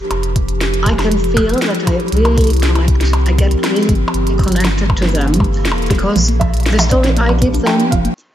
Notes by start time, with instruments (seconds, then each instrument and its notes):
Already playing: ambient pad F3 D4 G4 A#4
0.11 sub bass F1, closed hi-hat, percussion blips
0.23 closed hi-hat
0.33 ambient pad A4, kick, closed hi-hat
0.49 closed hi-hat
0.61 ambient pad E4, snare, closed hi-hat
0.74 closed hi-hat
0.86 kick, closed hi-hat
0.99 snare, closed hi-hat, percussion blips
1.12 closed hi-hat
1.24 closed hi-hat
1.37 kick, closed hi-hat, percussion blips
1.49 closed hi-hat
1.54 closed hi-hat
1.58 closed hi-hat
1.62 snare, closed hi-hat
1.66 closed hi-hat
1.70 closed hi-hat
1.75 closed hi-hat
1.87 kick, closed hi-hat, percussion blips
2.00 closed hi-hat
2.08 closed hi-hat
2.12 sub bass C2, closed hi-hat
2.17 closed hi-hat
2.22 ambient pad C4, closed hi-hat, percussion blips
2.38 kick, closed hi-hat
2.41 closed hi-hat
2.44 closed hi-hat
2.47 closed hi-hat
2.50 closed hi-hat
2.53 closed hi-hat
2.57 closed hi-hat
2.60 snare, closed hi-hat
2.63 closed hi-hat
2.75 closed hi-hat, percussion blips
2.88 kick, closed hi-hat
3.01 ambient pad A#4, snare, closed hi-hat
3.13 closed hi-hat, percussion blips
3.26 closed hi-hat
3.38 kick, closed hi-hat
3.51 closed hi-hat
3.64 snare, closed hi-hat, percussion blips
3.76 closed hi-hat
3.83 closed hi-hat
3.89 sub bass G1, kick, closed hi-hat
3.95 closed hi-hat
4.08 percussion blips
4.14 sub bass G1, ambient pad E3, closed hi-hat
4.27 closed hi-hat
4.33 ambient pad A#3
4.39 kick, closed hi-hat
4.44 closed hi-hat
4.48 closed hi-hat
4.52 closed hi-hat
4.56 closed hi-hat
4.60 closed hi-hat
4.65 snare, closed hi-hat, percussion blips
4.90 kick, percussion blips
5.02 ambient pad A4, snare, closed hi-hat
5.09 closed hi-hat
5.15 closed hi-hat
5.21 closed hi-hat
5.28 closed hi-hat
5.34 closed hi-hat
5.36 closed hi-hat
5.40 sub bass G1, kick, percussion blips
5.44 closed hi-hat
5.65 sub bass E1, snare, closed hi-hat
5.72 percussion blips
5.78 closed hi-hat
5.82 closed hi-hat
5.86 closed hi-hat
5.91 kick, snare, closed hi-hat
5.95 closed hi-hat
5.99 closed hi-hat
6.16 sub bass A#1, synth arpeggio sound F3, ambient pad F3, closed hi-hat
6.28 synth arpeggio sound A#3, closed hi-hat
6.37 synth arpeggio sound F3, ambient pad D4, felt piano E5, kick, closed hi-hat, percussion blips
6.54 closed hi-hat
6.57 closed hi-hat
6.60 closed hi-hat
6.63 synth arpeggio sound D4, snare, closed hi-hat
6.66 closed hi-hat
6.73 closed hi-hat
6.76 closed hi-hat
6.79 synth arpeggio sound F3, closed hi-hat, percussion blips
6.90 synth arpeggio sound D4, felt piano D5, kick, closed hi-hat
7.04 synth arpeggio sound F3, ambient pad A#4, snare, closed hi-hat
7.17 synth arpeggio sound A#3, closed hi-hat
7.29 synth arpeggio sound F3, percussion blips
7.42 kick, closed hi-hat
7.54 synth arpeggio sound D4, closed hi-hat
7.66 synth arpeggio sound F3, felt piano G5, snare, closed hi-hat, percussion blips
7.80 synth arpeggio sound D4, closed hi-hat
7.91 sub bass F1, synth arpeggio sound F3, felt piano F5, kick, closed hi-hat
8.05 synth arpeggio sound A#3, closed hi-hat